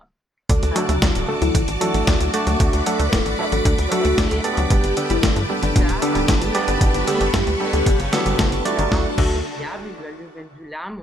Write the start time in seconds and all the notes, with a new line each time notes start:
0.49 D2 D3 F#4 A4 D5 A5 D6, kick, closed hi-hat
0.63 D2, closed hi-hat
0.76 F#3 A3 D4 F#4 A4, closed hi-hat
0.89 D2 A3 F#4, closed hi-hat
1.02 D2 D4, kick, snare, closed hi-hat
1.15 D1, closed hi-hat
1.28 A3 D4 F#4 A4
1.42 D2 F#3 E4, closed hi-hat
1.55 A1 D3, kick, closed hi-hat
1.68 A1, closed hi-hat
1.81 F#3 A3 D4 E4 F#4 A4, closed hi-hat
1.94 A1 A3, closed hi-hat
2.07 D2 D4, kick, snare, closed hi-hat
2.20 D2, closed hi-hat
2.34 A3 D4 F#4 D5, closed hi-hat
2.47 D2 F#3, closed hi-hat
2.60 D2 D3 B5, kick, closed hi-hat
2.73 D2, closed hi-hat
2.86 F#3 A3 D4 F#4 A4, closed hi-hat
2.99 D2 A3, closed hi-hat
3.13 D1 D4 A4, kick, snare, closed hi-hat
3.26 A1, closed hi-hat
3.39 A3 D4 F#4 A4
3.52 A1 F#3 A4, closed hi-hat
3.65 D2 D3, kick, closed hi-hat
3.78 D2, closed hi-hat
3.92 F#3 A3 D4 F#4 A4, closed hi-hat
4.05 D2 A3, closed hi-hat
4.18 D2 D4, kick, snare, closed hi-hat
4.31 D2, closed hi-hat
4.44 A3 B3 D4 G4 D5, closed hi-hat
4.57 D2 F#3, closed hi-hat
4.70 G1 B2 G4 B4 A5, kick, closed hi-hat
4.84 G1, closed hi-hat
4.97 D3 B3 D4 G4 A4, closed hi-hat
5.10 G1 G3 E4, closed hi-hat
5.23 G1 A3, kick, snare, closed hi-hat
5.36 G2, closed hi-hat
5.50 G3 B3 D4 G4 A4
5.63 G1 D3 D4, closed hi-hat
5.76 D1 B2, kick, closed hi-hat
5.89 D1, closed hi-hat
6.02 D3 B3 D4 G4 A4, closed hi-hat
6.15 D1 G3, closed hi-hat
6.28 G1 A3, kick, snare, closed hi-hat
6.41 G1, closed hi-hat
6.55 G3 B3 D4 G4 D5, closed hi-hat
6.68 G1 D3, closed hi-hat
6.81 G1 B2 C#6, kick, closed hi-hat
6.94 G1, closed hi-hat
7.07 D3 B3 D4 G4 A4, closed hi-hat
7.20 G1 G3, closed hi-hat
7.34 G2 A3 G4, kick, snare, closed hi-hat
7.47 D2, closed hi-hat
7.60 G3 B3 D4 G4 A4
7.73 D2 D3 G4, closed hi-hat
7.86 G1 B2, kick, closed hi-hat
7.99 G1, closed hi-hat
8.12 D3 B3 D4 F#4 G4 A4, snare, closed hi-hat
8.26 G1 G3, closed hi-hat
8.39 G1 A3, kick, snare, closed hi-hat
8.52 G1, closed hi-hat
8.65 G3 A3 D4 F#4 D5, closed hi-hat
8.78 G1 D3, closed hi-hat
8.91 D2 D3 A3 D4 F#4 A4 F#5 A5, kick, snare
9.18 D2 D3 A3 D4 F#4 A4, kick, crash